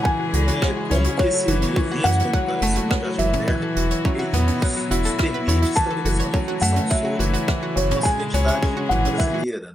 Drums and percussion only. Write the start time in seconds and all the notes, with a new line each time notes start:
0.05 kick, closed hi-hat
0.33 closed hi-hat
0.48 closed hi-hat
0.62 kick, cross-stick, closed hi-hat
0.91 closed hi-hat
1.04 closed hi-hat
1.19 kick, closed hi-hat
1.48 closed hi-hat
1.62 closed hi-hat
1.76 kick, closed hi-hat
2.05 closed hi-hat
2.19 closed hi-hat
2.33 kick, closed hi-hat
2.62 closed hi-hat
2.75 closed hi-hat
2.90 kick, cross-stick, closed hi-hat
3.19 closed hi-hat
3.33 closed hi-hat, mid tom
3.48 kick, closed hi-hat
3.76 closed hi-hat
3.91 closed hi-hat
4.05 kick, closed hi-hat
4.33 closed hi-hat, mid tom
4.47 closed hi-hat
4.62 kick, closed hi-hat
4.91 closed hi-hat
5.05 closed hi-hat
5.18 kick, cross-stick, closed hi-hat
5.48 closed hi-hat
5.62 closed hi-hat
5.77 kick, closed hi-hat
6.05 closed hi-hat
6.20 closed hi-hat
6.34 kick, closed hi-hat
6.62 closed hi-hat
6.76 closed hi-hat
6.90 kick, closed hi-hat
7.20 closed hi-hat
7.34 closed hi-hat
7.48 kick, cross-stick, closed hi-hat
7.77 closed hi-hat
7.91 closed hi-hat, mid tom
8.05 kick, closed hi-hat
8.34 closed hi-hat
8.48 closed hi-hat
8.63 kick, closed hi-hat
8.91 closed hi-hat, mid tom
9.05 closed hi-hat
9.20 kick, closed hi-hat